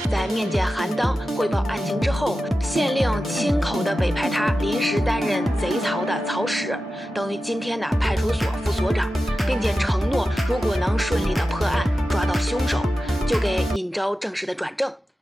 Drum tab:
HH |xxoxxxoxxxoxxxox|xxoxxxoxxxoxxxox|xxoxxxoxxxoxxxox|----------------|
CP |----------------|----------------|----------------|----------------|
SD |----------------|----------------|----------------|----------------|
T2 |o--o--o-o-----o-|o-----o-o--o--o-|o-o-o-o-o-o-o-o-|----------------|
BD |o---o---o---o---|o---o---o---o---|o---o---o---o---|----------------|

HH |xxoxxxoxxxoxxxox|xxoxxxoxxxoxxxox|xxoxxxoxxxoxxxox|
CP |----x-------x---|----x-------x---|----x-------x---|
SD |-r--r--r--r--r--|r--r--r--r--r--r|--r--r--r--r--r-|
T2 |----------------|----------------|----------------|
BD |o---o---o---o---|o---o---o---o---|o---o---o---o---|